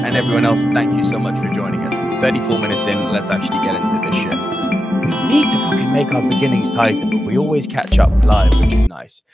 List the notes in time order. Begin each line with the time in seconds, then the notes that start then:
Already playing: B2 C3 A3 G4
0.12 G3 E4
0.23 B3
0.32 D4
0.43 B3, claves
0.52 C4
0.63 A3
0.72 A3, claves
0.92 A3
1.03 G3
1.12 B3, claves
1.23 G3
1.32 C4
1.43 G3, claves
1.52 F3 G3 E5, claves
1.72 G3
1.83 C4
1.92 F4, claves
2.03 C4
2.12 E4 F4
2.23 A3, claves
2.32 A3
2.52 G3 A4
2.63 C4, claves
2.72 C4 C5
2.92 E4 C5, claves
3.03 C4
3.12 G3
3.32 G3, claves
3.43 C4
3.52 A4
3.63 C4, claves
3.72 E4 A4
3.83 A3
3.92 A3
4.03 claves
4.12 G3 C5
4.23 C4
4.32 C4 E5, claves
4.52 E4 E5
4.63 C4
4.72 G3 A3 C4 G4, claves
4.92 G3
5.03 C4, claves
5.12 E4
5.23 C4
5.32 D4 E4
5.43 A3, claves
5.52 A3
5.72 G3 G4, claves
5.83 C4
5.92 C4
6.12 D4, claves
6.23 C4
6.32 G3 A4
6.43 claves
6.52 G3
6.63 C4
6.83 C4, claves
6.92 D4
7.03 A3
7.12 A3, claves
7.32 G3
7.43 C4
7.78 closed hi-hat
7.83 closed hi-hat
7.87 closed hi-hat
7.92 A1 B2 C3 G3 A3 G4, closed hi-hat
8.03 kick
8.12 G3
8.23 B3, closed hi-hat
8.32 E4, kick, closed hi-hat
8.43 B3
8.52 C4 E4, snare
8.63 A3, kick, closed hi-hat, claves
8.72 A3 F4, closed hi-hat, claves